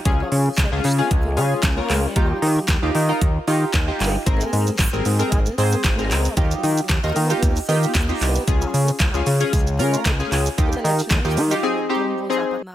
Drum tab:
HH |x-o-x-o-x-o-x-o-|x-o-x-o-x-o-x-o-|x-o-x-o-x-o-x-o-|x-o-x-o-x-o-x-o-|
SH |----------------|----------------|xxxxxxxxxxxxxxxx|xxxxxxxxxxxxxxxx|
CP |----x-------x-x-|----x-------x-x-|----x-------x-x-|----x-------x-x-|
SD |----o-------o---|----o-------o---|----o-------o---|----o-------o---|
BD |o---o---o---o---|o---o---o---o---|o---o---o---o---|o---o---o---o---|

HH |x-o-x-o-x-o-x-o-|x-o-x-o---------|
SH |xxxxxxxxxxxxxxxx|xxxxxxxx--------|
CP |----x-------x-x-|----x-----------|
SD |----o-------o---|----o-----------|
BD |o---o---o---o---|o---o-----------|